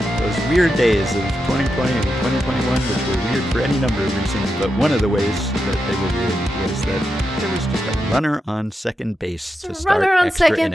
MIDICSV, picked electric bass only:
0, 0, Header, 1, 2, 480
1, 0, Start_track
1, 0, Key_signature, 0, "major"
1, 0, Tempo, 369231
1, 1686, Time_signature, 4, 2, 24, 8
1, 10653, End_track
2, 0, Start_track
2, 0, Title_t, "Picked electric bass"
2, 0, Program_c, 0, 34
2, 0, Note_on_c, 0, 34, 89
2, 203, Note_off_c, 0, 34, 0
2, 231, Note_on_c, 0, 34, 90
2, 438, Note_off_c, 0, 34, 0
2, 467, Note_on_c, 0, 34, 94
2, 677, Note_off_c, 0, 34, 0
2, 714, Note_on_c, 0, 34, 88
2, 921, Note_off_c, 0, 34, 0
2, 946, Note_on_c, 0, 34, 99
2, 1156, Note_off_c, 0, 34, 0
2, 1195, Note_on_c, 0, 34, 91
2, 1402, Note_off_c, 0, 34, 0
2, 1421, Note_on_c, 0, 28, 92
2, 1634, Note_off_c, 0, 28, 0
2, 1690, Note_on_c, 0, 29, 97
2, 2095, Note_off_c, 0, 29, 0
2, 2165, Note_on_c, 0, 29, 87
2, 2363, Note_off_c, 0, 29, 0
2, 2371, Note_on_c, 0, 38, 85
2, 2589, Note_off_c, 0, 38, 0
2, 2649, Note_on_c, 0, 36, 92
2, 2838, Note_off_c, 0, 36, 0
2, 2846, Note_on_c, 0, 36, 93
2, 3067, Note_off_c, 0, 36, 0
2, 3123, Note_on_c, 0, 31, 83
2, 3329, Note_off_c, 0, 31, 0
2, 3358, Note_on_c, 0, 36, 89
2, 3566, Note_off_c, 0, 36, 0
2, 3607, Note_on_c, 0, 36, 100
2, 4055, Note_off_c, 0, 36, 0
2, 4080, Note_on_c, 0, 46, 98
2, 4308, Note_off_c, 0, 46, 0
2, 4322, Note_on_c, 0, 41, 91
2, 4549, Note_off_c, 0, 41, 0
2, 4569, Note_on_c, 0, 36, 100
2, 4793, Note_off_c, 0, 36, 0
2, 4805, Note_on_c, 0, 36, 81
2, 5031, Note_off_c, 0, 36, 0
2, 5044, Note_on_c, 0, 38, 97
2, 5494, Note_off_c, 0, 38, 0
2, 5536, Note_on_c, 0, 36, 97
2, 5757, Note_off_c, 0, 36, 0
2, 5765, Note_on_c, 0, 41, 100
2, 5986, Note_off_c, 0, 41, 0
2, 5994, Note_on_c, 0, 36, 83
2, 6225, Note_off_c, 0, 36, 0
2, 6236, Note_on_c, 0, 43, 93
2, 6466, Note_off_c, 0, 43, 0
2, 6490, Note_on_c, 0, 36, 85
2, 6714, Note_off_c, 0, 36, 0
2, 6726, Note_on_c, 0, 41, 88
2, 6952, Note_off_c, 0, 41, 0
2, 6974, Note_on_c, 0, 36, 82
2, 7195, Note_off_c, 0, 36, 0
2, 7228, Note_on_c, 0, 36, 104
2, 7443, Note_off_c, 0, 36, 0
2, 7453, Note_on_c, 0, 36, 116
2, 7897, Note_off_c, 0, 36, 0
2, 7925, Note_on_c, 0, 46, 100
2, 8150, Note_off_c, 0, 46, 0
2, 8159, Note_on_c, 0, 41, 92
2, 8386, Note_off_c, 0, 41, 0
2, 8396, Note_on_c, 0, 36, 90
2, 8624, Note_off_c, 0, 36, 0
2, 8645, Note_on_c, 0, 36, 83
2, 8869, Note_off_c, 0, 36, 0
2, 8880, Note_on_c, 0, 38, 94
2, 9329, Note_off_c, 0, 38, 0
2, 9359, Note_on_c, 0, 36, 111
2, 9584, Note_off_c, 0, 36, 0
2, 9591, Note_on_c, 0, 41, 102
2, 9820, Note_off_c, 0, 41, 0
2, 9845, Note_on_c, 0, 36, 89
2, 10067, Note_off_c, 0, 36, 0
2, 10077, Note_on_c, 0, 45, 92
2, 10524, Note_off_c, 0, 45, 0
2, 10541, Note_on_c, 0, 36, 89
2, 10653, Note_off_c, 0, 36, 0
2, 10653, End_track
0, 0, End_of_file